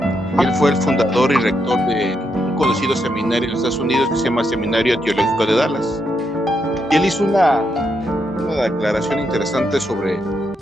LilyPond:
<<
  \new Staff \with { instrumentName = "Grand piano" } { \time 3/4 \key fis \phrygian \tempo 4 = 69 e''8 fis''8 e''4 fis''4 | \key d \minor c'''4. bes''4. | a''4. g''8 g''4 | f''4. e''8 d''4 | }
  \new Staff \with { instrumentName = "Grand piano" } { \time 3/4 \key fis \phrygian \tuplet 3/2 { fis,8 <fis ais cis'>8 <fis ais cis'>8 <fis ais cis'>8 <fis ais cis'>8 <fis ais cis'>8 <fis ais cis'>8 <fis ais cis'>8 <fis ais cis'>8 } | \key d \minor \tuplet 3/2 { g,8 <e bes e'>8 <e bes e'>8 <e bes e'>8 <e bes e'>8 <e bes e'>8 <e bes e'>8 <e bes e'>8 <e bes e'>8 } | \tuplet 3/2 { a,8 <e cis' a'>8 <e cis' a'>8 <e cis' a'>8 <e cis' a'>8 <e cis' a'>8 <e cis' a'>8 <e cis' a'>8 <e cis' a'>8 } | \tuplet 3/2 { d,8 <f d' a'>8 <f d' a'>8 <f d' a'>8 <f d' a'>8 <f d' a'>8 g,8 <g d' bes'>8 <g d' bes'>8 } | }
>>